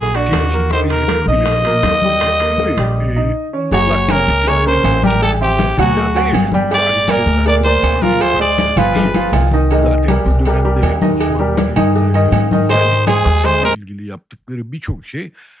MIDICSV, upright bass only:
0, 0, Header, 1, 2, 480
1, 0, Start_track
1, 0, Key_signature, -3, "major"
1, 0, Tempo, 374766
1, 900, Time_signature, 4, 2, 24, 8
1, 17608, End_track
2, 0, Start_track
2, 0, Title_t, "Upright bass"
2, 0, Program_c, 0, 32
2, 0, Note_on_c, 0, 34, 86
2, 362, Note_off_c, 0, 34, 0
2, 408, Note_on_c, 0, 39, 83
2, 1543, Note_off_c, 0, 39, 0
2, 1611, Note_on_c, 0, 34, 90
2, 2290, Note_off_c, 0, 34, 0
2, 2342, Note_on_c, 0, 39, 81
2, 3473, Note_off_c, 0, 39, 0
2, 3549, Note_on_c, 0, 34, 90
2, 4222, Note_off_c, 0, 34, 0
2, 4755, Note_on_c, 0, 30, 91
2, 5426, Note_off_c, 0, 30, 0
2, 5478, Note_on_c, 0, 37, 91
2, 6147, Note_off_c, 0, 37, 0
2, 6194, Note_on_c, 0, 33, 92
2, 7321, Note_off_c, 0, 33, 0
2, 7395, Note_on_c, 0, 38, 91
2, 8065, Note_off_c, 0, 38, 0
2, 8114, Note_on_c, 0, 31, 90
2, 9239, Note_off_c, 0, 31, 0
2, 9299, Note_on_c, 0, 38, 100
2, 9975, Note_off_c, 0, 38, 0
2, 10023, Note_on_c, 0, 38, 90
2, 11152, Note_off_c, 0, 38, 0
2, 11222, Note_on_c, 0, 31, 94
2, 11895, Note_off_c, 0, 31, 0
2, 11934, Note_on_c, 0, 36, 86
2, 13065, Note_off_c, 0, 36, 0
2, 13134, Note_on_c, 0, 36, 100
2, 13809, Note_off_c, 0, 36, 0
2, 13858, Note_on_c, 0, 39, 97
2, 14984, Note_off_c, 0, 39, 0
2, 15063, Note_on_c, 0, 43, 96
2, 15731, Note_off_c, 0, 43, 0
2, 15773, Note_on_c, 0, 44, 91
2, 16899, Note_off_c, 0, 44, 0
2, 16975, Note_on_c, 0, 39, 98
2, 17608, Note_off_c, 0, 39, 0
2, 17608, End_track
0, 0, End_of_file